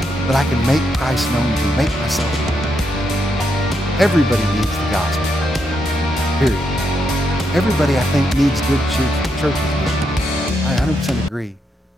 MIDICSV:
0, 0, Header, 1, 7, 480
1, 0, Start_track
1, 0, Tempo, 614754
1, 739, Time_signature, 6, 3, 24, 8
1, 8810, End_track
2, 0, Start_track
2, 0, Title_t, "Lead electric guitar"
2, 0, Program_c, 0, 29
2, 0, Note_on_c, 0, 70, 93
2, 463, Note_off_c, 0, 70, 0
2, 2658, Note_on_c, 0, 70, 88
2, 2892, Note_off_c, 0, 70, 0
2, 2899, Note_on_c, 0, 72, 88
2, 3132, Note_off_c, 0, 72, 0
2, 3162, Note_on_c, 0, 74, 89
2, 4200, Note_off_c, 0, 74, 0
2, 4228, Note_on_c, 0, 72, 84
2, 4457, Note_off_c, 0, 72, 0
2, 4468, Note_on_c, 0, 70, 78
2, 4813, Note_off_c, 0, 70, 0
2, 4837, Note_on_c, 0, 70, 90
2, 6237, Note_off_c, 0, 70, 0
2, 8810, End_track
3, 0, Start_track
3, 0, Title_t, "Distorted electric guitar"
3, 0, Program_c, 1, 30
3, 7939, Note_on_c, 1, 62, 96
3, 8163, Note_off_c, 1, 62, 0
3, 8176, Note_on_c, 1, 57, 78
3, 8392, Note_off_c, 1, 57, 0
3, 8414, Note_on_c, 1, 57, 86
3, 8631, Note_off_c, 1, 57, 0
3, 8655, Note_on_c, 1, 57, 89
3, 8810, Note_off_c, 1, 57, 0
3, 8810, End_track
4, 0, Start_track
4, 0, Title_t, "Distorted electric guitar"
4, 0, Program_c, 2, 30
4, 13, Note_on_c, 2, 42, 81
4, 14, Note_on_c, 2, 49, 75
4, 19, Note_on_c, 2, 54, 83
4, 23, Note_on_c, 2, 58, 88
4, 27, Note_on_c, 2, 61, 79
4, 245, Note_off_c, 2, 42, 0
4, 248, Note_off_c, 2, 49, 0
4, 253, Note_off_c, 2, 54, 0
4, 254, Note_off_c, 2, 61, 0
4, 254, Note_on_c, 2, 42, 84
4, 256, Note_off_c, 2, 58, 0
4, 257, Note_on_c, 2, 49, 88
4, 263, Note_on_c, 2, 54, 101
4, 263, Note_on_c, 2, 61, 97
4, 265, Note_on_c, 2, 58, 98
4, 483, Note_off_c, 2, 42, 0
4, 488, Note_off_c, 2, 49, 0
4, 492, Note_off_c, 2, 54, 0
4, 492, Note_on_c, 2, 42, 74
4, 496, Note_off_c, 2, 58, 0
4, 497, Note_off_c, 2, 61, 0
4, 497, Note_on_c, 2, 49, 91
4, 501, Note_on_c, 2, 54, 87
4, 506, Note_on_c, 2, 58, 85
4, 506, Note_on_c, 2, 61, 91
4, 721, Note_off_c, 2, 42, 0
4, 723, Note_off_c, 2, 49, 0
4, 726, Note_off_c, 2, 54, 0
4, 728, Note_off_c, 2, 58, 0
4, 728, Note_off_c, 2, 61, 0
4, 733, Note_on_c, 2, 50, 99
4, 737, Note_on_c, 2, 54, 88
4, 741, Note_on_c, 2, 57, 96
4, 745, Note_on_c, 2, 62, 93
4, 966, Note_off_c, 2, 50, 0
4, 969, Note_off_c, 2, 54, 0
4, 970, Note_off_c, 2, 57, 0
4, 975, Note_on_c, 2, 50, 76
4, 977, Note_off_c, 2, 62, 0
4, 979, Note_on_c, 2, 54, 81
4, 980, Note_on_c, 2, 57, 86
4, 980, Note_on_c, 2, 62, 82
4, 1198, Note_off_c, 2, 50, 0
4, 1198, Note_off_c, 2, 54, 0
4, 1204, Note_off_c, 2, 57, 0
4, 1207, Note_on_c, 2, 50, 81
4, 1208, Note_on_c, 2, 54, 81
4, 1212, Note_off_c, 2, 62, 0
4, 1214, Note_on_c, 2, 57, 87
4, 1215, Note_on_c, 2, 62, 98
4, 1443, Note_off_c, 2, 50, 0
4, 1445, Note_off_c, 2, 54, 0
4, 1447, Note_off_c, 2, 57, 0
4, 1452, Note_on_c, 2, 50, 81
4, 1454, Note_off_c, 2, 62, 0
4, 1454, Note_on_c, 2, 54, 80
4, 1456, Note_on_c, 2, 57, 84
4, 1463, Note_on_c, 2, 62, 86
4, 1683, Note_off_c, 2, 50, 0
4, 1687, Note_off_c, 2, 54, 0
4, 1691, Note_off_c, 2, 57, 0
4, 1692, Note_on_c, 2, 50, 94
4, 1694, Note_off_c, 2, 62, 0
4, 1696, Note_on_c, 2, 54, 96
4, 1700, Note_on_c, 2, 57, 94
4, 1704, Note_on_c, 2, 62, 95
4, 1923, Note_off_c, 2, 50, 0
4, 1925, Note_off_c, 2, 54, 0
4, 1932, Note_off_c, 2, 57, 0
4, 1932, Note_on_c, 2, 50, 82
4, 1933, Note_off_c, 2, 62, 0
4, 1935, Note_on_c, 2, 54, 82
4, 1941, Note_on_c, 2, 57, 85
4, 1942, Note_on_c, 2, 62, 86
4, 2161, Note_off_c, 2, 50, 0
4, 2163, Note_off_c, 2, 54, 0
4, 2166, Note_off_c, 2, 57, 0
4, 2166, Note_off_c, 2, 62, 0
4, 2171, Note_on_c, 2, 43, 87
4, 2178, Note_on_c, 2, 50, 91
4, 2184, Note_on_c, 2, 55, 86
4, 2184, Note_on_c, 2, 58, 88
4, 2187, Note_on_c, 2, 62, 104
4, 2408, Note_off_c, 2, 43, 0
4, 2410, Note_off_c, 2, 50, 0
4, 2413, Note_off_c, 2, 55, 0
4, 2417, Note_off_c, 2, 62, 0
4, 2418, Note_on_c, 2, 43, 74
4, 2419, Note_on_c, 2, 50, 83
4, 2422, Note_on_c, 2, 55, 88
4, 2423, Note_off_c, 2, 58, 0
4, 2426, Note_on_c, 2, 58, 89
4, 2426, Note_on_c, 2, 62, 81
4, 2640, Note_off_c, 2, 43, 0
4, 2646, Note_off_c, 2, 50, 0
4, 2649, Note_on_c, 2, 43, 76
4, 2651, Note_off_c, 2, 55, 0
4, 2651, Note_off_c, 2, 62, 0
4, 2656, Note_on_c, 2, 50, 86
4, 2659, Note_off_c, 2, 58, 0
4, 2660, Note_on_c, 2, 55, 87
4, 2660, Note_on_c, 2, 62, 87
4, 2662, Note_on_c, 2, 58, 93
4, 2880, Note_off_c, 2, 43, 0
4, 2884, Note_off_c, 2, 50, 0
4, 2888, Note_off_c, 2, 55, 0
4, 2889, Note_on_c, 2, 43, 82
4, 2893, Note_on_c, 2, 50, 84
4, 2894, Note_off_c, 2, 62, 0
4, 2897, Note_off_c, 2, 58, 0
4, 2897, Note_on_c, 2, 55, 79
4, 2900, Note_on_c, 2, 58, 90
4, 2903, Note_on_c, 2, 62, 77
4, 3125, Note_off_c, 2, 43, 0
4, 3130, Note_off_c, 2, 50, 0
4, 3135, Note_off_c, 2, 55, 0
4, 3135, Note_on_c, 2, 43, 84
4, 3136, Note_off_c, 2, 62, 0
4, 3139, Note_on_c, 2, 50, 91
4, 3142, Note_off_c, 2, 58, 0
4, 3145, Note_on_c, 2, 55, 89
4, 3145, Note_on_c, 2, 58, 90
4, 3146, Note_on_c, 2, 62, 99
4, 3373, Note_off_c, 2, 43, 0
4, 3376, Note_off_c, 2, 50, 0
4, 3380, Note_off_c, 2, 55, 0
4, 3382, Note_on_c, 2, 43, 76
4, 3383, Note_off_c, 2, 62, 0
4, 3385, Note_on_c, 2, 50, 79
4, 3389, Note_on_c, 2, 55, 91
4, 3391, Note_off_c, 2, 58, 0
4, 3392, Note_on_c, 2, 62, 84
4, 3394, Note_on_c, 2, 58, 95
4, 3607, Note_off_c, 2, 43, 0
4, 3608, Note_off_c, 2, 50, 0
4, 3610, Note_off_c, 2, 55, 0
4, 3611, Note_off_c, 2, 62, 0
4, 3615, Note_on_c, 2, 51, 85
4, 3617, Note_off_c, 2, 58, 0
4, 3619, Note_on_c, 2, 54, 89
4, 3620, Note_on_c, 2, 58, 101
4, 3624, Note_on_c, 2, 63, 106
4, 3847, Note_off_c, 2, 51, 0
4, 3856, Note_on_c, 2, 51, 74
4, 3859, Note_off_c, 2, 63, 0
4, 3861, Note_off_c, 2, 54, 0
4, 3861, Note_off_c, 2, 58, 0
4, 3864, Note_on_c, 2, 54, 83
4, 3864, Note_on_c, 2, 58, 85
4, 3868, Note_on_c, 2, 63, 95
4, 4092, Note_off_c, 2, 51, 0
4, 4101, Note_off_c, 2, 63, 0
4, 4102, Note_on_c, 2, 51, 81
4, 4103, Note_off_c, 2, 54, 0
4, 4107, Note_on_c, 2, 54, 87
4, 4108, Note_off_c, 2, 58, 0
4, 4111, Note_on_c, 2, 63, 101
4, 4112, Note_on_c, 2, 58, 98
4, 4328, Note_off_c, 2, 51, 0
4, 4337, Note_on_c, 2, 51, 78
4, 4338, Note_off_c, 2, 58, 0
4, 4340, Note_off_c, 2, 54, 0
4, 4341, Note_off_c, 2, 63, 0
4, 4343, Note_on_c, 2, 54, 88
4, 4347, Note_on_c, 2, 58, 82
4, 4350, Note_on_c, 2, 63, 99
4, 4568, Note_off_c, 2, 51, 0
4, 4575, Note_off_c, 2, 58, 0
4, 4575, Note_off_c, 2, 63, 0
4, 4577, Note_on_c, 2, 51, 83
4, 4579, Note_off_c, 2, 54, 0
4, 4582, Note_on_c, 2, 54, 102
4, 4584, Note_on_c, 2, 58, 100
4, 4585, Note_on_c, 2, 63, 98
4, 4803, Note_off_c, 2, 51, 0
4, 4811, Note_off_c, 2, 58, 0
4, 4812, Note_off_c, 2, 54, 0
4, 4812, Note_on_c, 2, 51, 88
4, 4814, Note_off_c, 2, 63, 0
4, 4815, Note_on_c, 2, 54, 85
4, 4820, Note_on_c, 2, 58, 91
4, 4823, Note_on_c, 2, 63, 89
4, 5041, Note_off_c, 2, 51, 0
4, 5046, Note_off_c, 2, 58, 0
4, 5047, Note_off_c, 2, 63, 0
4, 5056, Note_on_c, 2, 42, 85
4, 5058, Note_off_c, 2, 54, 0
4, 5059, Note_on_c, 2, 49, 88
4, 5061, Note_on_c, 2, 54, 104
4, 5065, Note_on_c, 2, 58, 110
4, 5065, Note_on_c, 2, 61, 104
4, 5285, Note_off_c, 2, 42, 0
4, 5287, Note_off_c, 2, 49, 0
4, 5295, Note_on_c, 2, 42, 76
4, 5297, Note_on_c, 2, 49, 87
4, 5298, Note_off_c, 2, 58, 0
4, 5298, Note_off_c, 2, 61, 0
4, 5299, Note_off_c, 2, 54, 0
4, 5302, Note_on_c, 2, 54, 77
4, 5307, Note_on_c, 2, 61, 94
4, 5308, Note_on_c, 2, 58, 93
4, 5524, Note_off_c, 2, 42, 0
4, 5528, Note_off_c, 2, 49, 0
4, 5533, Note_off_c, 2, 58, 0
4, 5533, Note_on_c, 2, 42, 89
4, 5534, Note_off_c, 2, 54, 0
4, 5535, Note_off_c, 2, 61, 0
4, 5537, Note_on_c, 2, 49, 79
4, 5537, Note_on_c, 2, 54, 89
4, 5542, Note_on_c, 2, 58, 81
4, 5544, Note_on_c, 2, 61, 93
4, 5761, Note_off_c, 2, 42, 0
4, 5765, Note_off_c, 2, 49, 0
4, 5770, Note_on_c, 2, 42, 89
4, 5771, Note_off_c, 2, 58, 0
4, 5774, Note_off_c, 2, 54, 0
4, 5774, Note_on_c, 2, 49, 77
4, 5775, Note_off_c, 2, 61, 0
4, 5777, Note_on_c, 2, 54, 91
4, 5781, Note_on_c, 2, 58, 89
4, 5784, Note_on_c, 2, 61, 95
4, 5996, Note_off_c, 2, 42, 0
4, 5999, Note_off_c, 2, 49, 0
4, 6003, Note_off_c, 2, 58, 0
4, 6005, Note_on_c, 2, 42, 96
4, 6008, Note_on_c, 2, 49, 87
4, 6010, Note_off_c, 2, 54, 0
4, 6011, Note_off_c, 2, 61, 0
4, 6013, Note_on_c, 2, 58, 97
4, 6014, Note_on_c, 2, 54, 98
4, 6020, Note_on_c, 2, 61, 109
4, 6243, Note_off_c, 2, 42, 0
4, 6246, Note_off_c, 2, 49, 0
4, 6252, Note_off_c, 2, 58, 0
4, 6252, Note_on_c, 2, 42, 92
4, 6256, Note_off_c, 2, 61, 0
4, 6256, Note_on_c, 2, 49, 82
4, 6257, Note_off_c, 2, 54, 0
4, 6260, Note_on_c, 2, 54, 91
4, 6262, Note_on_c, 2, 58, 80
4, 6265, Note_on_c, 2, 61, 91
4, 6481, Note_off_c, 2, 42, 0
4, 6481, Note_off_c, 2, 49, 0
4, 6482, Note_off_c, 2, 54, 0
4, 6484, Note_on_c, 2, 50, 87
4, 6485, Note_on_c, 2, 54, 101
4, 6486, Note_off_c, 2, 58, 0
4, 6488, Note_off_c, 2, 61, 0
4, 6490, Note_on_c, 2, 57, 96
4, 6495, Note_on_c, 2, 62, 104
4, 6714, Note_off_c, 2, 50, 0
4, 6719, Note_off_c, 2, 54, 0
4, 6723, Note_off_c, 2, 57, 0
4, 6723, Note_off_c, 2, 62, 0
4, 6723, Note_on_c, 2, 50, 82
4, 6728, Note_on_c, 2, 54, 89
4, 6732, Note_on_c, 2, 57, 85
4, 6732, Note_on_c, 2, 62, 104
4, 6955, Note_off_c, 2, 50, 0
4, 6957, Note_off_c, 2, 54, 0
4, 6963, Note_off_c, 2, 57, 0
4, 6964, Note_off_c, 2, 62, 0
4, 6964, Note_on_c, 2, 50, 80
4, 6966, Note_on_c, 2, 54, 90
4, 6973, Note_on_c, 2, 57, 95
4, 6973, Note_on_c, 2, 62, 97
4, 7194, Note_off_c, 2, 50, 0
4, 7202, Note_off_c, 2, 54, 0
4, 7203, Note_on_c, 2, 50, 85
4, 7205, Note_off_c, 2, 57, 0
4, 7208, Note_off_c, 2, 62, 0
4, 7212, Note_on_c, 2, 54, 87
4, 7215, Note_on_c, 2, 57, 98
4, 7217, Note_on_c, 2, 62, 91
4, 7445, Note_off_c, 2, 50, 0
4, 7450, Note_off_c, 2, 54, 0
4, 7451, Note_off_c, 2, 57, 0
4, 7453, Note_off_c, 2, 62, 0
4, 7455, Note_on_c, 2, 50, 91
4, 7459, Note_on_c, 2, 54, 103
4, 7460, Note_on_c, 2, 57, 103
4, 7462, Note_on_c, 2, 62, 101
4, 7679, Note_off_c, 2, 50, 0
4, 7686, Note_off_c, 2, 54, 0
4, 7687, Note_off_c, 2, 62, 0
4, 7688, Note_off_c, 2, 57, 0
4, 7689, Note_on_c, 2, 50, 84
4, 7695, Note_on_c, 2, 54, 94
4, 7697, Note_on_c, 2, 62, 91
4, 7698, Note_on_c, 2, 57, 91
4, 7918, Note_off_c, 2, 50, 0
4, 7922, Note_off_c, 2, 54, 0
4, 7922, Note_off_c, 2, 62, 0
4, 7923, Note_off_c, 2, 57, 0
4, 7934, Note_on_c, 2, 50, 85
4, 7941, Note_on_c, 2, 54, 92
4, 7944, Note_on_c, 2, 57, 108
4, 8161, Note_off_c, 2, 50, 0
4, 8164, Note_off_c, 2, 54, 0
4, 8166, Note_off_c, 2, 57, 0
4, 8176, Note_on_c, 2, 50, 72
4, 8179, Note_on_c, 2, 54, 82
4, 8392, Note_off_c, 2, 50, 0
4, 8393, Note_off_c, 2, 54, 0
4, 8412, Note_on_c, 2, 50, 79
4, 8418, Note_on_c, 2, 54, 91
4, 8630, Note_off_c, 2, 50, 0
4, 8633, Note_off_c, 2, 54, 0
4, 8652, Note_on_c, 2, 50, 72
4, 8654, Note_on_c, 2, 54, 83
4, 8810, Note_off_c, 2, 50, 0
4, 8810, Note_off_c, 2, 54, 0
4, 8810, End_track
5, 0, Start_track
5, 0, Title_t, "Clean electric guitar"
5, 0, Program_c, 3, 27
5, 0, Note_on_c, 3, 42, 72
5, 0, Note_on_c, 3, 49, 67
5, 0, Note_on_c, 3, 58, 71
5, 255, Note_off_c, 3, 58, 0
5, 493, Note_off_c, 3, 42, 0
5, 727, Note_off_c, 3, 49, 0
5, 8810, End_track
6, 0, Start_track
6, 0, Title_t, "Picked electric bass"
6, 0, Program_c, 4, 34
6, 10, Note_on_c, 4, 30, 89
6, 206, Note_off_c, 4, 30, 0
6, 258, Note_on_c, 4, 39, 84
6, 451, Note_off_c, 4, 39, 0
6, 493, Note_on_c, 4, 30, 89
6, 688, Note_off_c, 4, 30, 0
6, 741, Note_on_c, 4, 38, 87
6, 933, Note_off_c, 4, 38, 0
6, 966, Note_on_c, 4, 38, 79
6, 1164, Note_off_c, 4, 38, 0
6, 1208, Note_on_c, 4, 38, 96
6, 1405, Note_off_c, 4, 38, 0
6, 1460, Note_on_c, 4, 38, 86
6, 1652, Note_off_c, 4, 38, 0
6, 1692, Note_on_c, 4, 38, 77
6, 1888, Note_off_c, 4, 38, 0
6, 1945, Note_on_c, 4, 38, 89
6, 2136, Note_off_c, 4, 38, 0
6, 2182, Note_on_c, 4, 31, 91
6, 2374, Note_off_c, 4, 31, 0
6, 2423, Note_on_c, 4, 31, 81
6, 2614, Note_off_c, 4, 31, 0
6, 2656, Note_on_c, 4, 31, 98
6, 2850, Note_off_c, 4, 31, 0
6, 2891, Note_on_c, 4, 31, 93
6, 3087, Note_off_c, 4, 31, 0
6, 3122, Note_on_c, 4, 30, 83
6, 3322, Note_off_c, 4, 30, 0
6, 3363, Note_on_c, 4, 31, 87
6, 3563, Note_off_c, 4, 31, 0
6, 3614, Note_on_c, 4, 39, 90
6, 3809, Note_off_c, 4, 39, 0
6, 3850, Note_on_c, 4, 39, 80
6, 4047, Note_off_c, 4, 39, 0
6, 4077, Note_on_c, 4, 39, 102
6, 4279, Note_off_c, 4, 39, 0
6, 4333, Note_on_c, 4, 39, 91
6, 4529, Note_off_c, 4, 39, 0
6, 4575, Note_on_c, 4, 39, 83
6, 4770, Note_off_c, 4, 39, 0
6, 4821, Note_on_c, 4, 39, 90
6, 5013, Note_off_c, 4, 39, 0
6, 5061, Note_on_c, 4, 30, 94
6, 5253, Note_off_c, 4, 30, 0
6, 5292, Note_on_c, 4, 30, 94
6, 5488, Note_off_c, 4, 30, 0
6, 5531, Note_on_c, 4, 30, 105
6, 5727, Note_off_c, 4, 30, 0
6, 5774, Note_on_c, 4, 30, 88
6, 5969, Note_off_c, 4, 30, 0
6, 6020, Note_on_c, 4, 39, 82
6, 6212, Note_off_c, 4, 39, 0
6, 6257, Note_on_c, 4, 30, 81
6, 6451, Note_off_c, 4, 30, 0
6, 6497, Note_on_c, 4, 38, 95
6, 6691, Note_off_c, 4, 38, 0
6, 6731, Note_on_c, 4, 38, 94
6, 6927, Note_off_c, 4, 38, 0
6, 6978, Note_on_c, 4, 38, 107
6, 7171, Note_off_c, 4, 38, 0
6, 7216, Note_on_c, 4, 38, 86
6, 7409, Note_off_c, 4, 38, 0
6, 7456, Note_on_c, 4, 38, 87
6, 7650, Note_off_c, 4, 38, 0
6, 7706, Note_on_c, 4, 38, 88
6, 7896, Note_off_c, 4, 38, 0
6, 7938, Note_on_c, 4, 38, 94
6, 8083, Note_off_c, 4, 38, 0
6, 8183, Note_on_c, 4, 38, 89
6, 8326, Note_off_c, 4, 38, 0
6, 8419, Note_on_c, 4, 38, 98
6, 8563, Note_off_c, 4, 38, 0
6, 8659, Note_on_c, 4, 38, 95
6, 8803, Note_off_c, 4, 38, 0
6, 8810, End_track
7, 0, Start_track
7, 0, Title_t, "Drums"
7, 18, Note_on_c, 9, 42, 94
7, 20, Note_on_c, 9, 38, 109
7, 96, Note_off_c, 9, 42, 0
7, 98, Note_off_c, 9, 38, 0
7, 257, Note_on_c, 9, 42, 73
7, 335, Note_off_c, 9, 42, 0
7, 503, Note_on_c, 9, 42, 71
7, 581, Note_off_c, 9, 42, 0
7, 739, Note_on_c, 9, 42, 91
7, 740, Note_on_c, 9, 36, 115
7, 817, Note_off_c, 9, 42, 0
7, 818, Note_off_c, 9, 36, 0
7, 984, Note_on_c, 9, 42, 68
7, 1062, Note_off_c, 9, 42, 0
7, 1222, Note_on_c, 9, 42, 72
7, 1300, Note_off_c, 9, 42, 0
7, 1459, Note_on_c, 9, 36, 75
7, 1466, Note_on_c, 9, 38, 55
7, 1537, Note_off_c, 9, 36, 0
7, 1544, Note_off_c, 9, 38, 0
7, 1706, Note_on_c, 9, 38, 79
7, 1784, Note_off_c, 9, 38, 0
7, 1819, Note_on_c, 9, 38, 73
7, 1897, Note_off_c, 9, 38, 0
7, 1938, Note_on_c, 9, 43, 93
7, 2016, Note_off_c, 9, 43, 0
7, 2058, Note_on_c, 9, 43, 82
7, 2136, Note_off_c, 9, 43, 0
7, 2177, Note_on_c, 9, 42, 96
7, 2179, Note_on_c, 9, 36, 107
7, 2255, Note_off_c, 9, 42, 0
7, 2257, Note_off_c, 9, 36, 0
7, 2418, Note_on_c, 9, 42, 68
7, 2496, Note_off_c, 9, 42, 0
7, 2658, Note_on_c, 9, 42, 71
7, 2736, Note_off_c, 9, 42, 0
7, 2901, Note_on_c, 9, 42, 89
7, 2903, Note_on_c, 9, 38, 104
7, 2979, Note_off_c, 9, 42, 0
7, 2981, Note_off_c, 9, 38, 0
7, 3136, Note_on_c, 9, 42, 78
7, 3214, Note_off_c, 9, 42, 0
7, 3375, Note_on_c, 9, 42, 75
7, 3453, Note_off_c, 9, 42, 0
7, 3615, Note_on_c, 9, 42, 108
7, 3617, Note_on_c, 9, 36, 120
7, 3693, Note_off_c, 9, 42, 0
7, 3695, Note_off_c, 9, 36, 0
7, 3853, Note_on_c, 9, 42, 82
7, 3931, Note_off_c, 9, 42, 0
7, 4093, Note_on_c, 9, 42, 72
7, 4171, Note_off_c, 9, 42, 0
7, 4335, Note_on_c, 9, 42, 97
7, 4337, Note_on_c, 9, 36, 76
7, 4338, Note_on_c, 9, 38, 110
7, 4413, Note_off_c, 9, 42, 0
7, 4415, Note_off_c, 9, 36, 0
7, 4416, Note_off_c, 9, 38, 0
7, 4573, Note_on_c, 9, 42, 72
7, 4651, Note_off_c, 9, 42, 0
7, 4814, Note_on_c, 9, 42, 73
7, 4893, Note_off_c, 9, 42, 0
7, 5050, Note_on_c, 9, 42, 99
7, 5056, Note_on_c, 9, 36, 118
7, 5128, Note_off_c, 9, 42, 0
7, 5134, Note_off_c, 9, 36, 0
7, 5292, Note_on_c, 9, 42, 73
7, 5370, Note_off_c, 9, 42, 0
7, 5536, Note_on_c, 9, 42, 74
7, 5614, Note_off_c, 9, 42, 0
7, 5777, Note_on_c, 9, 42, 91
7, 5779, Note_on_c, 9, 38, 102
7, 5855, Note_off_c, 9, 42, 0
7, 5857, Note_off_c, 9, 38, 0
7, 6014, Note_on_c, 9, 42, 68
7, 6092, Note_off_c, 9, 42, 0
7, 6255, Note_on_c, 9, 42, 73
7, 6333, Note_off_c, 9, 42, 0
7, 6491, Note_on_c, 9, 42, 101
7, 6497, Note_on_c, 9, 36, 115
7, 6569, Note_off_c, 9, 42, 0
7, 6575, Note_off_c, 9, 36, 0
7, 6737, Note_on_c, 9, 42, 74
7, 6815, Note_off_c, 9, 42, 0
7, 6978, Note_on_c, 9, 42, 85
7, 7056, Note_off_c, 9, 42, 0
7, 7219, Note_on_c, 9, 36, 81
7, 7221, Note_on_c, 9, 42, 96
7, 7224, Note_on_c, 9, 38, 112
7, 7297, Note_off_c, 9, 36, 0
7, 7299, Note_off_c, 9, 42, 0
7, 7302, Note_off_c, 9, 38, 0
7, 7460, Note_on_c, 9, 42, 80
7, 7538, Note_off_c, 9, 42, 0
7, 7702, Note_on_c, 9, 38, 63
7, 7780, Note_off_c, 9, 38, 0
7, 7823, Note_on_c, 9, 43, 93
7, 7901, Note_off_c, 9, 43, 0
7, 7938, Note_on_c, 9, 49, 122
7, 7939, Note_on_c, 9, 36, 107
7, 8016, Note_off_c, 9, 49, 0
7, 8017, Note_off_c, 9, 36, 0
7, 8182, Note_on_c, 9, 51, 75
7, 8260, Note_off_c, 9, 51, 0
7, 8417, Note_on_c, 9, 36, 94
7, 8419, Note_on_c, 9, 51, 83
7, 8495, Note_off_c, 9, 36, 0
7, 8497, Note_off_c, 9, 51, 0
7, 8655, Note_on_c, 9, 51, 96
7, 8658, Note_on_c, 9, 38, 120
7, 8733, Note_off_c, 9, 51, 0
7, 8736, Note_off_c, 9, 38, 0
7, 8810, End_track
0, 0, End_of_file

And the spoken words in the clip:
that I can make Christ known to, make myself known? Everybody needs the gospel, period. Everybody, I think, needs good church, churches near them. I 100% agree.